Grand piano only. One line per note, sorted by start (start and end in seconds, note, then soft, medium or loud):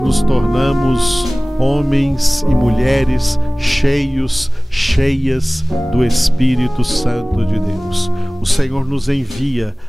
0.01 2.41 G#3 soft
0.01 2.45 B3 soft
0.07 2.47 D#3 soft
0.11 2.50 F4 medium
2.42 4.88 G#3 soft
2.42 4.89 C#5 soft
2.48 4.91 D4 soft
2.52 4.93 F#4 medium
5.70 9.66 F#3 medium
5.70 9.66 A#3 soft
5.70 6.89 C#4 soft
5.70 9.66 F5 medium
6.91 9.66 C#4 soft
6.91 9.66 D#4 soft
6.91 9.66 A#4 soft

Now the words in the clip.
nos tornamos homens e mulheres cheios, cheias do Espírito Santo de Deus. O Senhor nos envia